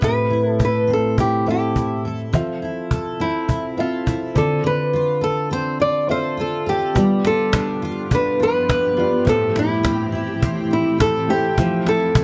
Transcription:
0.01 A2 C4 G4 A4 B4 E5, cajon bass
0.30 E4
0.49 A4
0.59 A4, cajon bass
0.65 B4
0.87 C4
0.93 A4
1.18 E4 G4, cajon bass
1.46 C4 G4 A4 E5
1.50 G4
1.75 E4, cajon bass
2.05 A4
2.33 F3 C4 F4 A4 E5, cajon bass
2.62 E4
2.91 A4, cajon bass
3.20 C4 E4
3.48 E4, cajon bass
3.77 C4 F4 A4 E5
4.06 E4, cajon bass
4.35 D3 C4 F4 A4 D5, cajon bass
4.64 D3 B4
4.93 F4
5.21 A4
5.51 C4 C5
5.80 F4 D5
6.07 C4 F4 A4 C5 E5
6.37 F4 A4
6.66 G4 A4
6.94 G2 F3 G3 B3 F4 G4 D5, cajon bass
7.24 F4 A4, cajon slap
7.52 D4, cajon bass, cajon slap
7.82 F4
8.11 D4 B4, cajon bass
8.40 F4 B4
8.69 B4, cajon bass, cajon slap
8.97 B3 F4 G4 D5
9.25 A2 E3 A3 C4 E4 G4 C5, cajon bass
9.29 A4
9.55 E4, cajon slap
9.83 C4, cajon bass, cajon slap
10.12 E4
10.42 C4, cajon bass
10.71 E4
11.00 A4, cajon bass, cajon slap
11.28 A3 E4 G4 C5
11.56 F2 F3 A3 E4 F4 C5 E5, cajon bass
11.87 E4 A4, cajon slap
12.15 C4, cajon bass, cajon slap

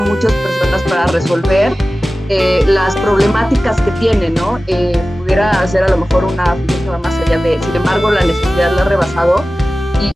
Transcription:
Already playing: B4
0.05 E2 G3 C4 E4 G4, ride
0.27 C3 G3 C4 E4 G4 C5, kick, ride
0.62 C2 G3 C4 E4 A4, kick, ride
0.85 G3 C4 E4 G4, muted fingered electric bass stroke, snare
1.03 E2, snare
1.20 C3 G3 C4 E4 A4
1.25 snare
1.44 G1 G3 B3 D4 G4, kick, crash
1.79 G3 B3 D4 G4, kick, ride
1.91 A1
2.02 G3 B3 D4 A4, snare, ride
2.36 B1 G3 B3 D4 F4 A4, ride
2.60 G1 G3 B3 D4 A4, kick, ride
2.64 G4
2.96 G3 B3 D4 G4, ride
3.07 G1
3.19 B1 G3 B3 D4 E4 G4, snare, ride
3.54 E1 G3 B3 D4 F4 G4, kick, ride
3.78 F1 F3 A3 D4 F4, kick, ride
3.95 snare
4.13 F3 A3 D4 F4, kick, ride
4.24 G1
4.36 F3 A3 D4 F4, snare, ride
4.71 A1 F3 A3 D4 F4, ride
4.94 F1 F3 A3 D4 F4, kick, ride
5.29 F3 A3 D4 G4, kick, ride
5.41 F1
5.52 A1 F3 A3 D4 F4, snare, ride
5.87 G#1 F3 A3 D4 F4, kick, snare, ride
6.10 A1 E3 A3 C4 E4, kick, ride
6.28 snare
6.45 E3 A3 C4 G4, kick, ride
6.57 B1
6.69 E3 A3 C4 G4, snare, ride
7.04 C2 E3 A3 C4 E4, ride
7.26 A1 E3 A3 C4 E4, kick, ride
7.61 E3 A3 C4 E4 G4, ride
7.73 A1
7.84 E3 A3 C4 E4 A4, snare, ride
8.19 C2 E3 A3 C4 E4, kick, snare, open hi-hat, ride
8.43 C2 E3 G3 C4 E4 G4, kick, hi-hat pedal, ride
8.60 snare
8.78 E3 G3 C4 D4, kick, ride
8.88 D2
9.01 E3 G3 C4 F4 G4, snare, ride
9.35 E2 E3 G3 C4 E4 G4, ride
9.59 C2 E3 G3 C4 G4, kick, ride
9.94 E3 G3 C4 E4, kick, ride
10.06 C2

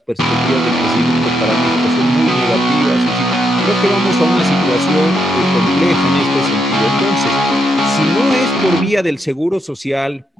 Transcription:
0.19 E2 B2 E3
0.45 E2 B2 E3
0.71 E2 B2 E3
0.97 E2 B2 E3
1.23 E2 B2 E3
1.50 E2 B2 E3
1.76 E2 B2 E3
2.02 E2 B2 E3
2.28 B2 F#3 B3
2.54 B2 F#3 B3
2.81 B2 F#3 B3
3.07 B2 F#3 B3
3.32 B2 F#3 B3
3.59 B2 F#3 B3
3.86 B2 F#3 B3
4.12 B2 F#3 B3
4.38 F#2 C#3 F#3
4.64 F#2 C#3 F#3
4.88 F#2 C#3 F#3
5.15 F#2 C#3 F#3
5.42 F#2 C#3 F#3
5.67 F#2 C#3 F#3
5.94 F#2 C#3 F#3
6.20 C#3 G#3 C#4
6.45 C#3 G#3 C#4
6.73 C#3 G#3 C#4
6.99 C#3 G#3 C#4
7.26 C#3 G#3 C#4
7.51 C#3 G#3 C#4
7.79 C#3 G#3 C#4
8.03 C#3 G#3 C#4
8.31 C#3 G#3 C#4
8.57 F#2 C#3 F#3

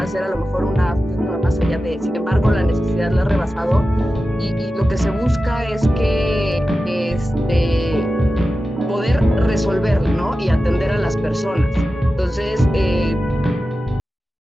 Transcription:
Already playing: A3 D4 F#4 G4 B4
0.34 G1
0.58 A3 D4 F#4 G4 A4
0.76 A1, kick
1.18 A3 D4 F#4 G4 B4
1.43 kick
1.62 snare, clap
2.00 A3 D4 F#4 G4 B4
2.31 kick
2.43 A1 C#3 A3 C#4 E4 G#4 C#5 G#5, kick, closed hi-hat
2.72 closed hi-hat
2.88 closed hi-hat
3.12 F#1, kick, closed hi-hat
3.25 B4
3.30 A4, snare, clap, closed hi-hat
3.56 closed hi-hat
3.69 G#1 A3 C#4 E4 G#4 C#5, kick
3.73 closed hi-hat
3.97 A3 C#4 E4 G#4 C#5, closed hi-hat
4.15 A1 C#5, closed hi-hat
4.42 closed hi-hat
4.57 closed hi-hat
4.81 kick, closed hi-hat
4.98 E5, snare, clap, closed hi-hat
5.26 kick, closed hi-hat
5.43 closed hi-hat
5.68 closed hi-hat
5.81 G1 B2 A3 D4 F#4 G4 B4 D5 F#5, kick, closed hi-hat
6.10 closed hi-hat
6.27 closed hi-hat
6.52 F#1, closed hi-hat
6.69 snare, clap, closed hi-hat
6.95 closed hi-hat
7.11 G1, closed hi-hat
7.33 A3 D4 F#4 G4 B4, closed hi-hat
7.52 A1 C#5, kick, closed hi-hat
7.80 closed hi-hat
7.92 A3 D4 F#4 G4 B4, closed hi-hat
8.19 kick, closed hi-hat
8.36 snare, clap, closed hi-hat
8.65 closed hi-hat
8.76 A3 D4 F#4 G4 C#5
8.81 closed hi-hat
9.06 kick, closed hi-hat
9.21 A1 C#3 A3 C#4 E4 G#4, kick, closed hi-hat
9.25 C5
9.31 C#5
9.48 closed hi-hat
9.64 closed hi-hat
9.89 F#1, kick, closed hi-hat
10.06 G#4, snare, clap, closed hi-hat
10.32 closed hi-hat
10.48 G#1 A3 C#4 E4 G#4 C#5, kick, closed hi-hat
10.52 C#5
10.74 A3 C#4 E4 G#4 C#5, closed hi-hat
10.91 A1, closed hi-hat
11.18 closed hi-hat
11.32 C#5, closed hi-hat
11.57 kick, closed hi-hat
11.74 snare, clap, closed hi-hat
12.02 kick, closed hi-hat
12.17 B4, closed hi-hat
12.44 closed hi-hat
12.57 G1 B2 A3 D4 F#4 G4 B4 F#5, kick, closed hi-hat
12.86 closed hi-hat
13.03 closed hi-hat
13.28 F#1, closed hi-hat
13.45 snare, clap, closed hi-hat
13.71 closed hi-hat
13.86 G1, closed hi-hat

